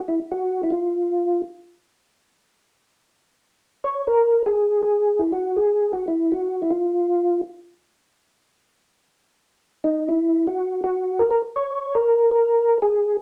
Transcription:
0.08 E4
0.32 F#4
0.63 E4
0.70 F4
3.84 C#5
4.07 A#4
4.46 G#4
4.83 G#4
5.19 E4
5.32 F#4
5.56 G#4
5.93 F#4
6.08 E4
6.32 F#4
6.62 E4
6.70 F4
9.84 D#4
10.09 E4
10.47 F#4
10.84 F#4
11.19 A#4
11.31 A#4
11.56 C#5
11.95 A#4
12.31 A#4
12.82 G#4

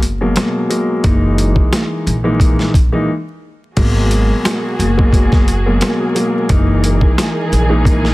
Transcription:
Already playing: F#1
0.02 closed hi-hat
0.21 B2 F#3 G#3 A#3
0.36 snare, closed hi-hat
0.69 B2 F#3 G#3 A#3, closed hi-hat
1.04 F#1 E3 G#3 A#3 D#4, kick, closed hi-hat
1.38 closed hi-hat
1.56 kick
1.73 snare, closed hi-hat
2.06 A#1, closed hi-hat
2.24 E3 G#3 A#3 D#4
2.40 kick, closed hi-hat
2.59 snare
2.74 kick, closed hi-hat
2.92 E3 G#3 A#3 D#4
3.76 G#1 B2 F#3 G#3 A#3 F#4 G#4 A#4, kick, closed hi-hat, crash
4.11 closed hi-hat
4.45 snare, closed hi-hat
4.79 F#1, closed hi-hat
4.97 B2 F#3 G#3 A#3, kick
5.13 kick, closed hi-hat
5.32 kick, snare
5.48 closed hi-hat
5.66 B2 F#3 G#3 A#3
5.81 snare, closed hi-hat
6.15 B2 F#3 G#3 A#3, closed hi-hat
6.49 F#1 E3 G#3 A#3 D#4 G#4, kick, closed hi-hat
6.84 closed hi-hat
7.01 kick
7.18 snare, closed hi-hat
7.52 A#1, closed hi-hat
7.69 E3 G#3 A#3 D#4
7.85 kick, closed hi-hat
8.05 snare

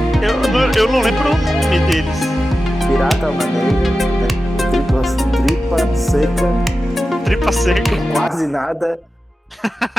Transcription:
Already playing: A#1 D#3 A#3 D#4 F4 A#4
0.13 G#1 C4 D#4 G#4, kick
0.29 D#5
0.43 D#4 C5, mid tom, shaker
0.73 C5, finger snap, kick
1.03 G#4, mid tom, shaker
1.17 G#4
1.32 D#2 D#3 G#4, kick
1.47 D#5
1.62 C5, shaker
1.92 G#3, finger snap, kick
2.07 D#4
2.21 C4 G#5, shaker
2.36 C2
2.51 F1 F3 G#3 G4, kick
2.66 F4
2.81 F4 G5, shaker
2.95 G4
3.10 G#3 G5, finger snap, kick
3.40 C4 F4, shaker
3.70 C2 G4, kick
3.85 G#4
3.99 F1 F4 C5, shaker
4.29 F3, finger snap, kick
4.59 F4 C5, shaker
4.74 F4
4.89 A#1 A#3 C4, kick
5.04 F4
5.18 C#4 A#5, shaker
5.33 A#4
5.48 A#4 A#5, finger snap, kick
5.78 F4, mid tom, shaker
6.08 F1 F3, kick
6.23 C5
6.37 F4 C#5, shaker
6.67 C4, finger snap, kick
6.97 C#4 C#5, shaker
7.12 F4
7.26 A#1 D#3 F4 A#4, kick
7.41 D#4
7.56 F4 A#5, shaker
7.71 F4
7.85 D#3 A#5, finger snap, kick
8.15 D#4 F4, shaker

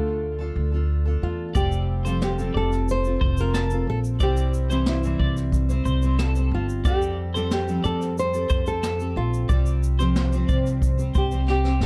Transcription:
Already playing: D2 D3 A3 D4 F4 A4
0.39 D4 F4 A4
0.56 D2
0.72 D4 F4 A4
1.06 D4 F4 A4
1.22 E2 F4
1.55 F1 G3 C4 F4 G4 A4 D5, kick, shaker
1.72 shaker
2.05 F3 G3 C4 F4 A4 C5, shaker
2.22 G4, snare, shaker
2.38 F3 G3 C4 F4 A4, shaker
2.55 F1 A4 D5
2.72 snare, shaker
2.89 C5, shaker
3.04 C4 F4 A4, shaker
3.21 F1 C5, kick
3.37 C4 F4 A#4, shaker
3.54 A5, snare, shaker
3.70 C4 F4 A4, shaker
3.87 A#1 A4
4.04 shaker
4.20 C2 G3 C4 E4 G4 C5 D5, kick, shaker
4.37 shaker
4.54 shaker
4.69 C3 E3 G3 C4 E4 C5, shaker
4.86 E4, snare, shaker
5.03 C3 E3 G3 C4 E4 C5, shaker
5.19 C2 D5, kick
5.37 snare, shaker
5.52 kick, shaker
5.69 G3 C4 E4 C5, shaker
5.85 C2 C5, shaker
6.02 G3 C4 E4 C5, shaker
6.19 A4, snare, shaker
6.35 G3 C4 C5, shaker
6.51 G1 F4
6.69 shaker
6.85 F2 G3 C4 G4 A4 D5, kick, shaker
7.02 shaker
7.34 F3 G3 C4 G4 A4 C5, shaker
7.51 G4, snare, shaker
7.67 F3 G3 C4 G4 A4, shaker
7.84 F2 A4 D5, shaker
8.02 snare, shaker
8.18 C5, shaker
8.33 C4 G4 A4, shaker
8.50 F2 C5, kick, shaker
8.66 C4 G4 A4, shaker
8.83 A4, snare, shaker
8.99 C4 G4 A4, shaker
9.16 A#1 F4
9.34 shaker
9.48 C2 G3 C4 G4 C5 D5, kick, shaker
9.66 shaker
9.83 shaker
9.99 C3 F3 G3 C4 G4 C5, shaker
10.16 snare, shaker
10.32 C3 F3 G3 C4 G4 C5, shaker
10.49 C2 D5, kick, shaker
10.66 snare, shaker
10.82 kick, shaker
10.97 G3 C4 G4 C5, shaker
11.15 C2 G4 C5, kick, shaker
11.31 G3 C4 G4 C5, shaker
11.48 G4, snare
11.64 G3 C4 G4 C5, snare
11.80 G1, snare

